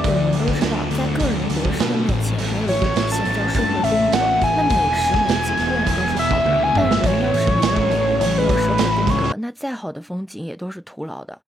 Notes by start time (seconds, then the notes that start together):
Already playing: D5
0.04 D2 D3 F#3 D4 A4, kick, closed hi-hat
0.33 F#3, closed hi-hat
0.48 kick, snare
0.61 D2 D4, snare, closed hi-hat
0.90 D2 A3, closed hi-hat
1.20 D2 F#3, kick, closed hi-hat
1.50 D2 A3, closed hi-hat
1.65 kick
1.79 B2 D4, snare, closed hi-hat
2.09 A1 A2 E3 C#4 E5, kick, closed hi-hat
2.38 A1 A2, closed hi-hat
2.67 A1 A3 C#5, closed hi-hat
2.82 kick, snare
2.96 A1 E4, snare, closed hi-hat
3.12 A5, snare
3.25 A1 C#4, closed hi-hat
3.55 G2 A3 A5, kick, closed hi-hat
3.83 A1 C#4 E5, closed hi-hat
4.12 A1 E4 F#5, snare, closed hi-hat
4.41 A1 A3 G#5, kick, closed hi-hat
4.70 E1 E3 B3 G#4, kick, closed hi-hat
4.98 G#3, closed hi-hat
5.14 kick, snare
5.27 E1 E4, snare, closed hi-hat
5.57 E1 B3, snare, closed hi-hat
5.87 E1 G#3, kick, closed hi-hat
6.15 E1 B3, closed hi-hat
6.19 E5
6.31 kick
6.44 D2 E4, high tom
6.63 G#5
6.74 G#1 G#3 E5, mid tom
6.91 snare
7.03 A1 A2 E3 A3 C#4 A4 C#5, kick, closed hi-hat
7.07 E5
7.33 A1, closed hi-hat
7.47 kick
7.62 A1, snare, closed hi-hat
7.76 kick
7.91 closed hi-hat
8.20 A1 C#5, closed hi-hat
8.38 B4
8.49 A1 B4, kick, closed hi-hat
8.78 A1, snare, closed hi-hat
9.07 C#2 C#5, kick, closed hi-hat
9.23 snare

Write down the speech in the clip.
我们都知道，在个人得失的面前，还有一个底线叫社会公德。那美食美景固然都是好的，但人要是没了美德，没有社会公德，那再好的风景也都是徒劳的。